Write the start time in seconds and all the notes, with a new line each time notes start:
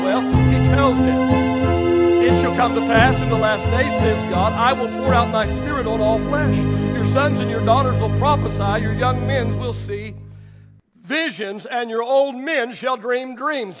Already playing: C4 C5 D#5
0.03 G#4
0.33 F1 F2 C4 A4 C5 F5, taiko
0.65 F2 F4 A4
0.98 F2 C4 C5
1.30 F2 A4
1.62 F2 F4 A4
2.28 F2 C#4 F4 A4
2.62 A#4
2.95 F1 F2 C4 A4
3.29 F2 F4
3.63 F2 A3 C4 C5
3.98 F2 C#4 A4
4.33 F2 A3 F4 C5
4.70 F4
5.07 F2 A4
5.44 G#1 G#2 C4 G#4 C5 D#5, taiko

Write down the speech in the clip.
Well, he tells them, it shall come to pass in the last days, says God, I will pour out my spirit on all flesh. Your sons and your daughters will prophesy, your young men will see visions, and your old men shall dream dreams.